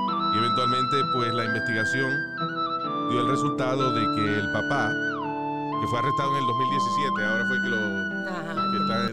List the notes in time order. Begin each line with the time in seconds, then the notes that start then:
Already playing: B2 E3 G3 B3
0.08 E2 E6
0.13 D6
0.20 E6
0.54 C3
1.01 E3
1.46 C4 G6
1.93 E4
2.37 E3 E6
2.49 F#6
2.55 E6
2.66 D6 E6
2.79 E6
2.84 D2 D6
3.31 A2
3.79 D3 E6
4.26 D2 F#6
4.75 A2
5.22 D3 A5
5.72 A2 C6
6.21 E3
6.68 G3
7.16 C4 F#6
7.63 E4
8.11 G3
8.57 B2 E6
9.02 G3